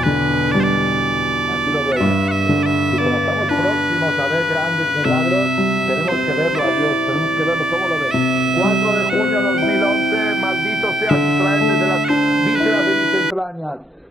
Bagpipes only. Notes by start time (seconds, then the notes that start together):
0.03 B4
0.51 D5
0.60 C5 D5
1.92 F#5
1.97 E5
2.28 E5 F#5
2.63 D5 E5
2.99 D5
3.49 B4
5.05 E5
6.08 C5
6.55 D5 E5
8.11 E5
9.10 F#5
9.58 G5
11.09 E5
12.05 F#5
12.09 C5
12.55 B4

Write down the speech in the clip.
Así lo veo yo. Si como estamos próximos a ver grandes milagros, tenemos que verlo a Dios, tenemos que verlo. ¿Cómo lo ve? 4 de junio 2011, maldito seas Israel desde las vísceras de mis entrañas.